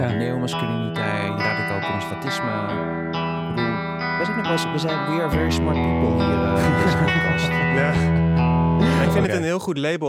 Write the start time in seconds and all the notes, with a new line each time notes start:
0.10 E2
0.53 E3
0.96 G3
1.40 B3
1.83 E3
2.27 G3
2.70 E2
3.14 E3
3.58 G3
4.01 B3
4.45 E3
4.89 G3
5.33 E2
5.76 B2
6.20 G3
6.63 B3
7.08 F#4
7.51 B3
7.94 E2
8.38 B2
8.82 G3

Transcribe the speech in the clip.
Ja. Neomasculiniteit, radicaal conservatisme. Ik bedoel, wij zijn ook wel eens, we zijn, we are very smart people hier eh, in deze podcast. Ja. Maar ik vind het een heel goed label.